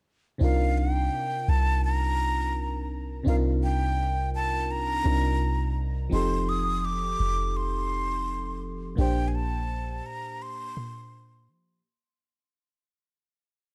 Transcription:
0.38 1.09 C2 loud
0.38 3.21 C3 medium
0.38 3.22 C4 medium
0.38 3.22 D4 medium
0.38 3.23 D#4 medium
0.38 0.79 F5 medium
0.43 3.23 F4 medium
0.43 3.24 A#4 medium
0.78 1.51 G5 medium
1.48 3.22 C2 loud
1.48 1.84 A5 medium
1.85 2.87 A#5 loud
3.23 5.01 C2 loud
3.23 5.00 C3 medium
3.23 5.00 C4 medium
3.23 5.01 D4 medium
3.23 5.02 D#4 medium
3.27 5.02 F4 medium
3.27 5.03 A#4 medium
3.27 3.35 F5 medium
3.63 4.30 G5 medium
4.35 4.72 A5 loud
4.71 5.77 A#5 loud
5.04 6.08 C2 loud
5.04 6.11 C3 soft
5.04 6.10 C4 soft
5.04 6.12 D4 soft
5.04 6.11 D#4 soft
5.04 6.12 F4 soft
5.04 6.13 A#4 medium
6.09 7.15 F1 loud
6.09 8.92 F3 medium
6.09 8.93 C4 medium
6.09 8.94 D#4 medium
6.09 6.50 C6 loud
6.14 8.95 G4 medium
6.14 8.95 A4 medium
6.49 6.86 D#6 loud
6.85 7.58 D6 loud
7.20 8.94 F1 loud
7.56 8.63 C6 medium
8.95 10.01 A#1 loud
8.95 11.78 A#2 medium
8.95 11.79 A#3 medium
8.95 11.80 D4 medium
8.95 9.29 G5 medium
9.00 11.80 G4 medium
9.00 11.81 C5 medium
9.28 9.37 G#5 medium
9.35 10.07 A5 medium
10.06 10.43 A#5 medium
10.42 11.48 C6 loud
10.77 11.50 A#2 loud
11.48 11.82 F3 medium

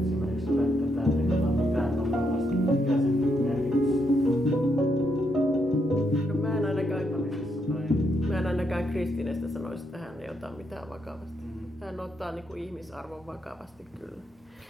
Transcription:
0.00 1.03 D#2 soft
0.00 0.84 F#3 soft
0.00 0.49 F#4 medium
0.47 1.01 C#4 soft
0.47 1.02 D#4 soft
0.47 1.05 G#4 medium
1.05 2.64 D#2 soft
1.05 1.33 A#4 soft
1.23 1.53 F#3 soft
1.31 1.59 C#5 soft
1.41 1.70 A#3 soft
1.58 1.88 F4 soft
1.58 2.13 D#5 soft
1.77 1.96 D#4 soft
1.98 2.26 F4 soft
2.13 2.43 A#3 soft
2.13 2.68 F5 medium
2.33 2.62 F4 soft
2.51 2.69 F#3 soft
2.68 4.24 C#3 soft
2.68 3.21 C#5 medium
2.88 3.15 C#4 soft
3.04 3.32 F#4 soft
3.22 3.51 C#4 soft
3.22 3.70 G#4 soft
3.40 3.57 B3 soft
3.57 3.85 F#4 soft
3.72 4.02 C#4 soft
3.72 4.26 G#4 medium
3.90 4.19 F#4 soft
4.08 4.27 C#4 soft
4.25 5.91 B2 soft
4.25 4.53 A#4 medium
4.45 4.74 D#3 soft
4.52 4.80 B4 medium
4.63 4.92 C#4 soft
4.78 5.10 F#4 soft
4.78 5.36 C#5 medium
4.99 5.18 F4 soft
5.18 5.48 F#4 soft
5.35 5.67 C#4 soft
5.35 5.93 D#5 medium
5.54 5.86 F#4 soft
5.73 5.94 D#3 soft
5.90 7.88 G#2 soft
5.90 6.53 B4 medium
6.12 6.46 D#3 soft
6.34 6.68 D#4 soft
6.52 6.96 G#4 soft
6.74 6.97 F#4 soft
6.97 7.34 G#4 soft
7.18 7.58 D#4 soft
7.42 7.83 G#4 soft
7.68 7.93 D#3 soft
7.90 12.46 D#2 soft
7.90 12.46 A#2 soft
7.90 12.47 F#3 soft
7.90 12.48 A#3 soft
7.90 12.46 D#4 soft

